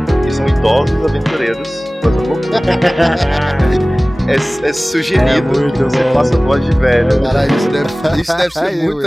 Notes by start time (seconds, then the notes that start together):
Already playing: D#3 A3 C#4 A4
0.07 E1 E3 G#3 C#4 F#4 G#4, kick, closed hi-hat, tambourine
0.30 closed hi-hat, tambourine
0.48 kick, closed hi-hat, tambourine
0.69 closed hi-hat
0.87 kick, closed hi-hat, tambourine
1.08 G#1, closed hi-hat, tambourine
1.26 C#5, snare, closed hi-hat, tambourine
1.47 closed hi-hat
1.65 closed hi-hat, tambourine
1.86 closed hi-hat, tambourine
2.02 B1 D#3 F#3 B3 F#4 B4, kick, closed hi-hat, tambourine
2.24 closed hi-hat
2.43 A#4, closed hi-hat, tambourine
2.63 B1, closed hi-hat, tambourine
2.82 snare, closed hi-hat, tambourine
3.02 D#2, closed hi-hat
3.21 F#1 A#4, kick, closed hi-hat, tambourine
3.42 closed hi-hat, tambourine
3.58 E3 G#3 B3 F#4, kick, closed hi-hat, tambourine
3.80 closed hi-hat
3.99 kick, closed hi-hat, tambourine
4.19 B1, closed hi-hat, tambourine
4.38 G#4, snare, closed hi-hat, tambourine
4.58 closed hi-hat
4.76 A#4, closed hi-hat, tambourine
4.97 closed hi-hat, tambourine
5.14 B1 D#3 A3 C#4 G#4 B4, kick, closed hi-hat, tambourine
5.36 closed hi-hat
5.54 closed hi-hat, tambourine
5.75 B1, closed hi-hat, tambourine
5.93 snare, closed hi-hat, tambourine
6.14 D#2, closed hi-hat
6.31 E1 E3 G#3 C#4 F#4, kick, closed hi-hat, tambourine
6.53 closed hi-hat, tambourine
6.71 kick, closed hi-hat, tambourine
6.92 snare, closed hi-hat
7.10 kick, closed hi-hat, tambourine
7.31 G#1, closed hi-hat, tambourine
7.49 E3 G#3 B3 F#4, snare, closed hi-hat, tambourine
7.70 closed hi-hat
7.88 closed hi-hat, tambourine
8.09 F#1, closed hi-hat, tambourine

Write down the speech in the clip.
que são idosos aventureiros fazendo loucura. é, é sugerido É muito que você bom. faça voz de velho. Caralho, isso deve, isso deve ser muito eu.